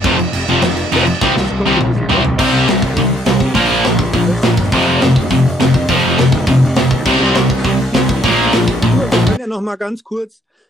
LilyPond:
<<
  \new Staff \with { instrumentName = "Distorted electric guitar" } { \clef bass \time 4/4 \key c \dorian \tempo 4 = 205 <f, c f>8 r4 <f, c f>8 r4 <f, c f>8 r8 | <c g c'>8 r4 <c g c'>8 r4 <c g c'>8 r8 | <c g c'>4 <c g>8 r8 <c g>8 r8 <c g>8 r8 | <bes, f bes>4 <bes, f>8 r8 <bes, f>8 r8 <bes, f>8 r8 |
<f, c f>4 <f, c>8 r8 <f, c>8 r8 <f, c>8 r8 | <f, c f>4 <f, c>8 r8 <f, c>8 r8 <f, c>8 r8 | <c g c'>4 <c g>8 r8 <c g>8 r8 <c g>8 r8 | <bes, f bes>4 <bes, f>8 r8 <bes, f>8 r8 <bes, f>8 r8 | }
  \new Staff \with { instrumentName = "Picked electric bass" } { \clef bass \time 4/4 \key c \dorian f,,4 f,,8 f,,8 f,,4 f,,4 | c,8 c,8 c,8 c,8 c,8 bes,,8 c,8 c,8 | c,8 c,8 c,8 c,8 c,4 c,8 c8 | bes,,8 bes,,8 bes,,8 bes,,8 bes,,8 bes,,8 bes,,8 g,,8 |
f,,8 f,,8 f,,8 f,,8 f,,4 f,,8 f,8 | f,,8 f,,8 f,,8 f,,8 f,,8 f,,8 f,,8 ees,8 | c,8 c,8 c,8 c,8 c,4 c,8 c,8 | bes,,8 bes,,8 bes,,8 bes,,8 bes,,8 bes,,8 bes,,8 g,8 | }
  \new DrumStaff \with { instrumentName = "Drums" } \drummode { \time 4/4 <cymc bd>8 cymc8 cymc8 cymc8 <cymc sn>8 cymc8 cymc8 cymc8 | <bd sn>8 sn8 r8 tommh8 toml4 tomfh8 tomfh8 | <cymc bd>4 <hho sn>8 bd8 <hho bd>4 <hho sn>8 bd8 | <hho bd>4 <hho sn>8 bd8 <hho bd>4 <hho sn>8 bd8 |
<hho bd>4 <hho sn>8 bd8 <hho bd>4 <hho sn>8 bd8 | <hho bd>4 <hho sn>8 bd8 <hho bd>4 <hho sn>8 bd8 | <cymc bd>4 <hho sn>8 bd8 <hho bd>4 <hho sn>8 bd8 | <hho bd>4 <hho sn>8 bd8 <hho bd>4 <hho sn>8 bd8 | }
>>